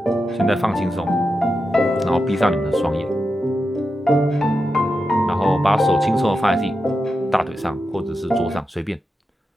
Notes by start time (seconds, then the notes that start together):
0.06 A#2 F4 D5
0.40 F3 F5
0.73 D4 A5
1.07 F3 G5
1.41 A#2 F5
1.74 D4 G4 C5 E5
2.09 C3
2.41 G3 D5
2.73 D4 G4 C5
3.09 G3
3.42 C3
3.76 D4
4.07 D3 A4 D5 F5
4.41 A3 A5
4.75 F4 C6
5.10 A3 A#5
5.44 D3 A5
5.78 F4 C5 G5
6.14 C3
6.48 A3 F5
6.84 C3 G4 C5 E5
7.21 G3
7.57 E4
7.94 G3
8.30 A#2 D5 F5